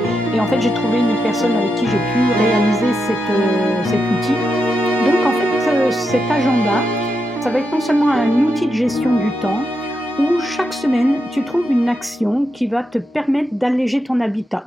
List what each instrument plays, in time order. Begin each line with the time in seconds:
0.04 grand piano A#1, cello F4, violin A#4 F5
0.26 cello D#4
0.48 grand piano F3 F4 A#4, cello D4
1.39 grand piano F3 F4 A#4
1.84 grand piano B1, cello F4, violin B4 G#5
2.34 grand piano G#3 D#4 G#4
2.81 cello D#4, violin B4 G#5
3.33 grand piano G#3 D#4 G#4
3.84 grand piano A#1, cello F#4, violin A#4 D#5
4.39 grand piano A#3 D#4 F#4
5.50 grand piano A#3 D#4 F#4
6.08 grand piano A#1, cello F4, violin G#4 D5
6.71 grand piano A#3 D4 G#4
7.36 cello D4, violin G#4 D5
8.14 grand piano A#3 D4 G#4
8.86 grand piano D#2, cello D#4, violin F#4 D#5
8.95 grand piano D#3
9.01 grand piano A#3
9.09 grand piano D#4
9.16 grand piano F#4
9.23 grand piano D#5